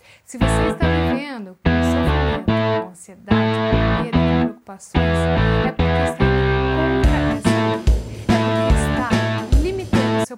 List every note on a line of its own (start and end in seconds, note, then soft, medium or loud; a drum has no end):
0.41 0.66 A1 medium
0.41 0.67 A2 medium
0.41 0.68 E3 medium
0.41 0.68 A3 medium
0.68 muted overdriven electric guitar stroke medium
0.82 1.07 E2 medium
0.82 1.09 E3 medium
0.82 1.09 B3 medium
0.82 1.09 E4 loud
1.66 2.04 E2 medium
1.66 2.07 E3 medium
1.66 2.07 B3 medium
1.66 2.07 E4 loud
2.07 2.32 D2 medium
2.07 2.33 D3 medium
2.07 2.33 A3 medium
2.07 2.34 D4 medium
2.34 muted fingered electric bass stroke soft
2.34 muted overdriven electric guitar stroke medium
2.48 2.73 A2 medium
2.48 2.74 A3 medium
2.48 2.75 E4 loud
2.48 2.75 A4 medium
3.31 3.69 A2 medium
3.31 3.71 A3 medium
3.31 3.72 E4 medium
3.31 3.72 A4 medium
3.71 3.97 A1 medium
3.71 3.98 A2 medium
3.71 3.98 E3 medium
3.71 3.98 A3 medium
3.99 muted fingered electric bass stroke soft
3.99 muted overdriven electric guitar stroke medium
4.13 4.39 E2 medium
4.13 4.39 E3 medium
4.13 4.40 B3 loud
4.13 4.40 E4 medium
4.96 5.35 E2 loud
4.96 5.35 E3 medium
4.96 5.36 B3 medium
4.96 5.37 E4 medium
5.36 5.63 A1 medium
5.36 5.63 A2 medium
5.36 5.63 E3 medium
5.36 5.64 A3 medium
5.64 muted overdriven electric guitar stroke medium
5.79 6.04 E2 medium
5.79 6.05 E3 medium
5.79 6.05 B3 medium
5.79 6.06 E4 loud
6.20 7.00 C2 medium
6.20 7.03 C3 medium
6.20 7.03 G3 medium
6.20 7.04 C4 medium
7.03 7.29 D2 medium
7.03 7.29 D3 medium
7.03 7.30 A3 medium
7.03 7.30 D4 medium
7.03 kick medium
7.03 open hi-hat medium
7.31 muted fingered electric bass stroke soft
7.31 muted overdriven electric guitar stroke medium
7.31 open hi-hat soft
7.45 7.70 A2 medium
7.45 7.71 A3 medium
7.45 7.71 E4 medium
7.45 7.72 A4 loud
7.45 snare loud
7.45 open hi-hat medium
7.74 open hi-hat soft
7.87 kick loud
7.87 open hi-hat medium
8.14 open hi-hat soft
8.29 8.67 A2 medium
8.29 8.69 A3 medium
8.29 8.70 E4 loud
8.29 8.70 A4 medium
8.29 snare medium
8.29 open hi-hat medium
8.55 open hi-hat medium
8.70 8.95 D2 medium
8.70 8.96 D3 medium
8.70 8.96 A3 medium
8.70 8.96 D4 medium
8.70 kick medium
8.70 open hi-hat medium
8.97 muted overdriven electric guitar stroke medium
8.97 muted fingered electric bass stroke soft
8.97 open hi-hat soft
9.11 9.37 A2 medium
9.11 9.37 A3 medium
9.11 9.37 E4 medium
9.11 9.37 A4 loud
9.11 snare loud
9.11 open hi-hat medium
9.38 open hi-hat medium
9.52 kick loud
9.52 open hi-hat medium
9.80 open hi-hat soft
9.93 10.25 A2 medium
9.93 10.25 A3 medium
9.93 10.25 E4 medium
9.93 10.25 A4 medium
9.93 snare loud
9.93 open hi-hat medium
10.21 open hi-hat soft